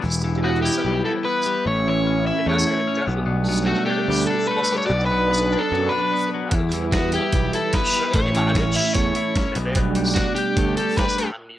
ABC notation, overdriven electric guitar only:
X:1
M:4/4
L:1/16
Q:1/4=148
K:Edor
V:1 name="Overdriven electric guitar"
z4 F2 G4 A2 B4 | c2 c4 e2 c6 z2 | z4 F2 G4 A2 B3 c | d2 B4- B A3 B4 z2 |
z4 F2 G4 A2 B4 | c2 c4 e2 c6 z2 | z4 F2 G4 A2 B2 G2 |]